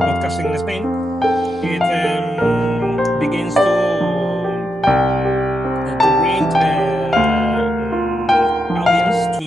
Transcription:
\new Staff \with { instrumentName = "Grand piano" } { \time 4/4 \key bes \lydian \tempo 4 = 51 << { f''4 g''8 f''8 bes'8 c''8 d''4 | g''4 a''8 g''8 f''4 g''8 f''8 | } \\ { \tuplet 3/2 { f,8 a'8 c'8 a'8 f8 a'8 bes,,8 g'8 d'8 g'8 f8 g'8 } | \tuplet 3/2 { c,8 g'8 c'8 g'8 e8 g'8 d,8 bes'8 f'8 bes'8 f8 bes'8 } | } >> }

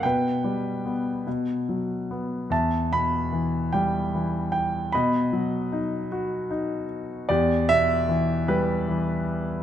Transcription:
<<
  \new Staff \with { instrumentName = "Grand piano" } { \time 6/8 \key e \minor \tempo 4. = 50 << { g''4 r2 | a''8 b''4 g''4 g''8 | b''4 r2 | d''8 e''4 b'4. | } \\ { b'4. r4. | e''4. r4. | dis''4. r4. | g'4. g'4. | } >> }
  \new Staff \with { instrumentName = "Grand piano" } { \clef bass \time 6/8 \key e \minor b,8 g8 b8 b,8 fis8 b8 | e,8 b,8 e8 g8 e4 | b,8 fis8 dis'8 fis'8 dis'4 | e,8 b,8 e8 g8 e4 | }
>>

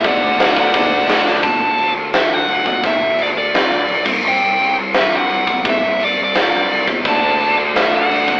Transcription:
<<
  \new Staff \with { instrumentName = "Lead electric guitar" } { \time 4/4 \key d \mixolydian \tempo 4 = 171 fis''4. fis''2 r8 | a''4. r8 e''8 fis''4. | e''4 d''8 d''2 r8 | g''4. r8 e''8 fis''4. |
e''4 d''8 d''2 r8 | a''4. r8 e''8 fis''4. | }
  \new Staff \with { instrumentName = "Distorted electric guitar" } { \time 4/4 \key d \mixolydian <d a d'>4 <d a d'>8 <d a d'>8 <d a d'>4 <d a d'>8 <d a d'>8 | r1 | r1 | r1 |
r1 | <d a d'>4. <d a d'>4. <d a d'>4 | }
  \new Staff \with { instrumentName = "Overdriven electric guitar" } { \time 4/4 \key d \mixolydian <d a d'>4 <d a d'>8 <d a d'>8 <d a d'>4 <d a d'>8 <d a d'>8 | r1 | r1 | r1 |
r1 | <d a d'>1 | }
  \new Staff \with { instrumentName = "Picked electric bass" } { \clef bass \time 4/4 \key d \mixolydian d,8 d,8 d,8 d,8 d,8 d,8 d,8 d,8 | d,8 d,8 d,8 d,8 d,8 d,8 d,8 d,8 | d,8 d,8 d,8 d,8 c8 d,8 b,,8 c,8 | c,8 c,8 c,8 c,8 c,8 c,8 c,8 c,8 |
c,8 c,8 c,8 c,8 a,8 c,8 c,8 e,8 | d,8 d,8 d,8 d,8 d,8 d,8 d,8 d,8 | }
  \new DrumStaff \with { instrumentName = "Drums" } \drummode { \time 4/4 <hho bd>4 <hho sn>8 bd8 <hho bd>4 <hho sn>8 sn8 | <cymc bd>4 cymc4 <cymc sn>4 cymc8 bd8 | <cymc bd>4 cymc4 <cymc sn>4 cymc8 <cymc bd>8 | cymc4 cymc4 <cymc sn>4 cymc8 bd8 |
<cymc bd>4 cymc4 <cymc sn>4 cymc8 bd8 | <cymc bd>4 cymc4 <cymc sn>4 cymc8 bd8 | }
>>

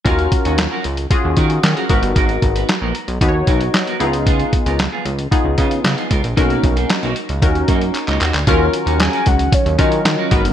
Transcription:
<<
  \new Staff \with { instrumentName = "Soft synth lead" } { \time 4/4 \key ees \minor \tempo 4 = 114 r1 | r1 | r1 | r1 |
r4 aes''8 ges''8 des''8 ees''4 r8 | }
  \new Staff \with { instrumentName = "Clean electric guitar" } { \time 4/4 \key ees \minor <des' ges' bes'>8 r16 <des' ges' des''>16 r16 <des' ges' bes'>16 r4 <des' ges' bes'>16 r8 <des' ges' bes'>16 <ces' ges' ces''>16 r16 | <ces' ges' bes'>8 r16 <ces' ges' ces''>16 r16 <ces' ges' bes'>16 r4 <ces' ges' bes'>16 r8 <ces' ges' bes'>16 <ces' f' aes'>16 r16 | <ces' f' aes'>8 r16 <ces' f' bes'>16 r16 <ces' f' aes'>16 r4 <ces' f' aes'>16 r8 <ces' f' aes'>16 <ces' f' bes'>16 r16 | <ais dis' fis'>8 r16 <ais dis' aes'>16 r16 <ais dis' fis'>16 r4 <ais dis' fis'>16 r8 <ais dis' fis'>16 <ais dis' fis'>16 r16 |
<des' ges' bes'>8 r16 <des' ges' des''>16 r16 <des' ges' bes'>16 r4 <des' ges' bes'>16 r8 <des' ges' bes'>16 <ces' ges' ces''>16 r16 | }
  \new Staff \with { instrumentName = "Analog polysynth" } { \time 4/4 \key ees \minor <des' f' ges' bes'>4. r8 <des' f' ges' aes'>4. <ces' ees' ges' bes'>8~ | <ces' ees' ges' bes'>4 r4 <ces' ees' ges' ces'' des''>4. <ces' ees' fes' f' aes'>8~ | <ces' ees' fes' f' aes'>4 r4 <ces' ees' f' aes'>4. r8 | <des' dis' fis' ais'>4. r8 <des' dis' fis' ais'>4. r8 |
<des' f' ges' bes'>4. r4 <des' f' ges' bes'>4 <ces' ees' ges' bes'>8 | }
  \new Staff \with { instrumentName = "Analog synth pad" } { \time 4/4 \key ees \minor r1 | r1 | r1 | r1 |
<ees ges des'>2.~ <ees ges des'>8 <aes ces' bes'>8 | }
  \new Staff \with { instrumentName = "Analog synth bass" } { \clef bass \time 4/4 \key ees \minor ees,8 r16 ees,8 r16 des,8 r16 ees,16 ees8 ees16 r16 aes,,16 g,,16 | aes,,8 aes,,8 r16 bes,,16 r16 ces,16 ees,8 ces,8 r8 des,8~ | des,8 r16 des,8 r16 des,8 r16 des,16 des8 des16 r16 des,16 bes,,16 | b,,8 b,,8 r16 b,,16 r16 des,16 dis,8 fis,8 r16 des,16 dis,16 d,16 |
ees,8 r16 ees,8 r16 des,8 r16 ees,16 ees8 ees16 r16 aes,,16 g,,16 | }
  \new DrumStaff \with { instrumentName = "Drums" } \drummode { \time 4/4 <hh bd>16 hh16 <hh bd>16 hh16 <hc hh sn>8 hh16 hh16 <hh bd>8 <hh bd>16 hh16 <hc hh sn>16 hh16 <hh bd>16 hh16 | <hh bd>16 hh16 <hh bd>16 hh16 <hc hh sn>8 hh16 hh16 <hh bd>8 <hh bd>16 hh16 <hc hh sn>16 hh16 hh16 hh16 | <hh bd>16 hh16 <hh bd>16 hh16 <hc hh sn>8 hh16 hh16 <hh bd>8 <hh bd>16 hh16 <hc hh sn>16 hh16 <hh bd>16 hh16 | <hh bd>16 hh16 <hh bd>16 hh16 <hc hh sn>16 hh16 hh16 hh16 <hh bd>16 hh16 <hh bd>16 hh16 <hc hh>16 <hc hh>16 <hc hh>16 <hc hh>16 |
<hh bd>8 hh16 hh16 <hc hh sn>16 hh16 <hh bd>16 hh16 <hh bd>16 hh16 <hh bd>16 hh16 <hc hh sn>8 <hh bd>16 hh16 | }
>>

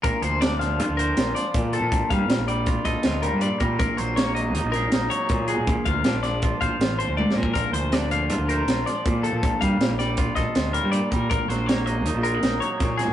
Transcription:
<<
  \new Staff \with { instrumentName = "Clean electric guitar" } { \time 5/4 \key bes \major \tempo 4 = 160 bes'8 c''8 d''8 f''4 bes'4 d''4 a'8~ | a'8 f''4 d''4 ees''4 bes'8 d''8 bes'8 | bes'8 c''8 des''8 ees''4 bes'4 des''4 aes'8~ | aes'8 f''4 d''4 f''4 c''8 d''8 bes'8 |
bes'8 c''8 d''8 f''4 bes'4 d''4 a'8~ | a'8 f''4 d''4 ees''4 bes'8 d''8 bes'8 | bes'8 c''8 des''8 ees''4 bes'4 des''4 aes'8 | }
  \new Staff \with { instrumentName = "Clean electric guitar" } { \clef bass \time 5/4 \key bes \major << { r4 d'4 f'8 c''8 f'2 | r2 f'8 a'8 f'2 | r4 bes4 ees'8 aes'8 ees'2 | r4 d'4 f'8 c''8 f'2 |
r4 d'4 f'8 c''8 f'2 | r2 f'8 a'8 f'2 | r4 bes4 ees'8 f'16 aes'16 ees'2 | } \\ { bes,8 f4 f2 f8 bes,8 f8 | bes,8 g4 g2 g8 bes,8 g8 | bes,8 ges4 ges2 ges8 bes,8 ges8 | bes,8 f4 f2 f8 bes,8 f8 |
bes,8 f4 f2 f8 bes,8 f8 | bes,8 g4 g2 g8 bes,8 g8 | bes,8 ges4 ges2 ges8 bes,8 ges8 | } >> }
  \new Staff \with { instrumentName = "Fingered electric bass" } { \clef bass \time 5/4 \key bes \major bes,,16 r16 d,4. g,16 d,8. bes,,8 r8 bes,8. bes,16 | bes,,16 r16 g,8 bes,16 bes,,4~ bes,,16 bes,,16 r16 d,8. g,8 r16 bes,8 | bes,,16 r16 bes,,4. ees,16 bes,,8. bes,,8 r8 bes,8. bes,16 | bes,,16 r16 d,8 bes,16 bes,,4~ bes,,16 bes,,16 r16 a,,8. d,8 r16 bes,8 |
bes,,16 r16 d,4. g,16 d,8. bes,,8 r8 bes,8. bes,16 | bes,,16 r16 g,8 bes,16 bes,,4~ bes,,16 bes,,16 r16 d,8. g,8 r16 bes,8 | bes,,16 r16 bes,,4. ees,16 bes,,8. bes,,8 r8 bes,8. bes,16 | }
  \new DrumStaff \with { instrumentName = "Drums" } \drummode { \time 5/4 <hh bd>8 hh8 <hh sn>8 <hh sn>8 hh8 hh8 <hh sn>8 <hh sn>8 <hh bd>8 hh8 | <hh bd>8 <hh bd>8 <hh sn>8 hh8 <hh bd>8 <hh bd sn>8 <hh sn>8 hh8 hh8 <hh bd>8 | <hh bd>8 hh8 <hh sn>8 hh8 hh8 <hh sn>8 <hh sn>8 hh8 <hh bd>8 hh8 | <hh bd>8 <hh bd>8 <hh sn>8 <hh sn>8 <hh bd>8 <hh bd>8 <hh sn>8 hh8 \tuplet 3/2 { tommh8 sn8 bd8 } |
<hh bd>8 hh8 <hh sn>8 hh8 hh8 hh8 <hh sn>8 <hh sn>8 <hh bd>8 hh8 | <hh bd>8 <hh bd>8 <hh sn>8 <hh sn>8 <hh bd sn>8 <hh bd sn>8 <hh sn>8 hh8 hh8 <hh bd>8 | <hh bd>8 <hh sn>8 <hh sn>8 hh8 hh8 hh8 <hh sn>8 hh8 <hh bd sn>8 <hh sn>8 | }
>>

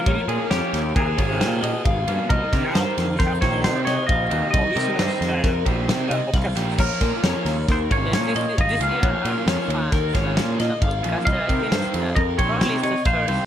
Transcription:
<<
  \new Staff \with { instrumentName = "Clean electric guitar" } { \time 5/4 \key bes \dorian \tempo 4 = 134 des''8 bes'8 des''4 bes'8 des''4 ees''8 f''4 | ees''8 bes'8 c''4 bes'8 c''4 ees''8 f''4 | ees''8 bes'8 c''4 bes'8 c''4 ees''8 f''4 | des''8 bes'8 des''4 bes'8 des''4 ees''8 f''4 |
des''8 bes'8 des''4 bes'8 des''4 ees''8 f''4 | ees''8 bes'8 c''4 bes'8 c'''4 ees''8 f''4 | }
  \new Staff \with { instrumentName = "Clean electric guitar" } { \time 5/4 \key bes \dorian bes'8 aes'8 g'4 aes'2~ aes'8 r8 | bes'2 c''8 des''8 c''8 des''8 ees''4 | ees''1 r4 | bes'2 c''8 des''8 des''4 ees''8 f''8~ |
f''1 r4 | f''2 ees''8 des''4 des''8 c''8 c''8 | }
  \new Staff \with { instrumentName = "Overdriven electric guitar" } { \time 5/4 \key bes \dorian <f bes des' f'>8 <f bes des' f'>8 <f bes des' f'>8 r4 <f bes des' f'>8 <f bes des' f'>8 r4 <f bes des' f'>8 | r8 <ees g c' g'>8 <ees g c' g'>8 r4 <ees g c' g'>8 <ees g c' g'>8 r4 <ees g c' g'>8 | r8 <ees g c' g'>8 <ees g c' g'>8 r4 <ees g c' g'>8 <ees g c' g'>8 r4 <ees g c' g'>8 | r8 <f bes des' f'>8 <f bes des' f'>8 r4 <f bes des' f'>8 <f bes des' f'>8 r4 <f bes des' f'>8 |
r8 <f bes des' f'>8 <f bes des' f'>8 r4 <f bes des' f'>8 <f bes des' f'>8 r4 <f bes des' f'>8 | r8 <ees g c' g'>8 <ees g c' g'>8 r4 <ees g c' g'>8 <ees g c' g'>8 r4 <ees g c' g'>8 | }
  \new Staff \with { instrumentName = "Picked electric bass" } { \clef bass \time 5/4 \key bes \dorian bes,,16 r16 bes,16 r16 f,16 r16 ees,8 ees,8 aes,,8 bes,8 bes,16 r16 aes,,8 g,16 r16 | c,16 r16 c16 r16 g,16 r16 f,8 f,8 bes,,8 c8 c16 r16 bes,,8 ees,16 r16 | c,16 r16 c16 r16 g,16 r16 f,8 f,8 bes,,8 c8 c16 r16 c,8 bes,,8 | bes,,16 r16 bes,16 r16 f,16 r16 ees,8 ees,8 aes,,8 bes,8 bes,16 r16 aes,,8 des,16 r16 |
bes,,16 r16 bes,16 r16 f,16 r16 ees,8 ees,8 aes,,8 bes,8 bes,16 r16 aes,,8 bes,,16 r16 | c,16 r16 c16 r16 g,16 r16 f,8 f,8 bes,,8 c8 c16 r16 bes,,8 c,16 r16 | }
  \new DrumStaff \with { instrumentName = "Drums" } \drummode { \time 5/4 <bd cymr>8 cymr8 <cymr sn>8 <cymr sn>8 <bd cymr>8 <bd cymr>8 <cymr sn>8 cymr8 <bd cymr>8 cymr8 | <bd cymr>8 <bd cymr sn>8 <cymr sn>8 <cymr sn>8 <bd cymr sn>8 <bd cymr sn>8 <cymr sn>8 <cymr sn>8 <bd cymr>8 cymr8 | <bd cymr>8 cymr8 <cymr sn>8 <cymr sn>8 <bd cymr sn>8 <bd cymr>8 <cymr sn>8 cymr8 <bd cymr sn>8 <cymr sn>8 | <cymc bd>8 <bd cymr sn>8 <cymr sn>8 <cymr sn>8 <bd cymr sn>8 <bd cymr>8 <cymr sn>8 cymr8 <bd cymr>8 cymr8 |
<bd cymr>8 cymr8 <cymr sn>8 cymr8 <bd cymr sn>8 <bd cymr sn>8 <cymr sn>8 <cymr sn>8 <bd cymr>8 cymr8 | <bd cymr>8 <bd cymr>8 <cymr sn>8 cymr8 <bd cymr>8 <bd cymr>8 <cymr sn>8 cymr8 <bd cymr>8 cymr8 | }
>>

